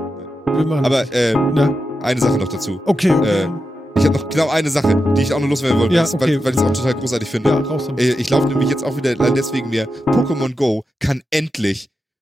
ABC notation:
X:1
M:4/4
L:1/16
Q:1/4=69
K:Db
V:1 name="Tine electric piano"
z2 [D,CEFA] z3 [D,CEFA] [D,CEFA] z2 [D,CEFA] z2 [FA] [D,CEFA] z | z2 [G,,=A,DE_A] z3 [G,,=A,DE_A] [G,,=A,DE_A] z2 [G,,=A,DE_A] z2 [EA] [G,,=A,DE_A] z | z2 [D,CEFA] z3 [D,CEFA] [D,CEFA] z2 [D,CEFA] z2 [FA] [D,CEFA] z |]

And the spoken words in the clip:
Nein. Wir machen. Aber äh, na, eine Sache noch dazu. okay, okay. Äh, Ich habe noch genau eine Sache, die ich auch noch loswerden wollte, Ja, weil okay. ich es auch total großartig finde. ja, raus damit. Äh, Ich laufe nämlich jetzt auch wieder deswegen mehr. Pokémon Go kann endlich